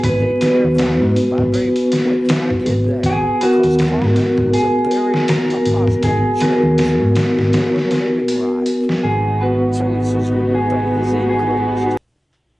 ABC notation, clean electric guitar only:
X:1
M:4/4
L:1/8
Q:"Swing 16ths" 1/4=80
K:G#m
V:1 name="Clean electric guitar"
B4 z4 | G F3 G2 A2 | G4 z4 | G F3 G2 G2 |]